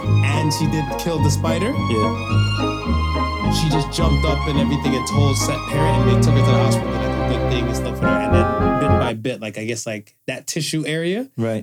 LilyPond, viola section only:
\new Staff \with { instrumentName = "Viola section" } { \time 2/4 \key aes \major \tempo 4 = 106 << { r8 f'8 r8 f'8 | r8 e'8 r8 e'8 | r8 ees'8 r8 ees'8 | \key f \minor r8 aes'8 r8 aes'8 |
r8 ees'8 r8 ees'8 | g'4 g'8 f'8 | e'4. r8 | r2 | } \\ { r8 bes8 r8 bes8 | r8 bes8 r8 bes8 | r8 c'8 r8 c'8 | r8 c'8 r8 des'8 |
r8 bes8 r8 c'8 | g4 g4 | g4. r8 | aes8 aes8 aes8 aes8 | } >> }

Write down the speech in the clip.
and she did kill the spider. Yeah. She just jumped up and everything and told set parent, and they took her to the hospital and did like a good thing and stuff with her. And then bit by bit, like I guess like that tissue area, Right.